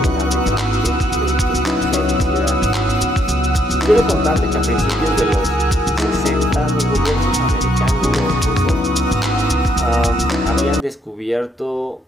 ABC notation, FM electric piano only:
X:1
M:4/4
L:1/16
Q:"Swing 16ths" 1/4=111
K:C#dor
V:1 name="FM electric piano"
[F,CDEB]12 [F,CDEB]2 [F,CDEc]2 | [F,CDEB]12 [F,CDEB]2 [F,CDEc]2 | [F,A,DEG]12 [F,A,DEG]2 [F,A,DEA]2 | [F,B,CDA]8- [F,B,CDA]3 [F,B,CDG]4- [F,B,CDG] |
[F,CDEB]12 [F,CDEB]2 [F,CDEc]2 |]